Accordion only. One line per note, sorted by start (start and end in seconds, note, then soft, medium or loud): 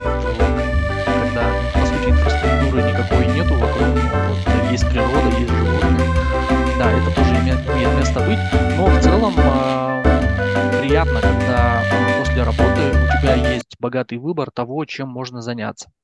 0.05 0.13 A4 medium
0.23 0.30 B4 medium
0.39 0.47 B4 medium
0.57 1.71 D5 medium
1.76 1.93 D5 medium
1.92 2.08 B4 medium
2.10 2.27 D5 medium
2.26 2.42 F#5 medium
2.44 2.61 E5 loud
2.60 2.68 D5 medium
2.77 2.93 D5 medium
2.94 3.02 F#5 medium
3.11 3.18 E5 medium
3.28 3.59 D5 medium
3.62 3.79 C5 medium
3.80 3.87 B4 medium
3.95 4.27 A4 medium
4.48 4.63 D5 medium
4.64 4.71 E5 medium
4.80 4.88 D5 medium
4.97 5.28 C5 medium
5.29 5.37 C5 medium
5.47 5.63 A4 medium
5.65 5.79 B4 medium
5.80 5.88 B4 medium
5.98 7.13 C5 medium
7.16 7.34 D5 medium
7.33 7.41 E5 medium
7.50 7.58 D5 medium
7.67 7.99 C5 medium
8.02 8.09 E5 medium
8.18 8.82 F#5 medium
8.87 8.97 C5 medium
8.87 8.98 D5 medium
8.87 8.97 F#5 medium
9.03 9.14 C5 medium
9.03 9.14 D5 medium
9.03 9.14 F#5 medium
9.38 9.48 C5 medium
9.38 9.48 D5 medium
9.38 9.48 F#5 medium
10.04 10.15 C5 medium
10.04 10.16 D5 medium
10.04 10.15 F#5 medium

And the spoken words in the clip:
то когда, по сути, инфраструктуры никакой нету вокруг, но вот есть природа, есть животные, да, это тоже име, имеет место быть, но в целом э, приятно, когда э, после работы у тебя есть богатый выбор того, чем можно заняться.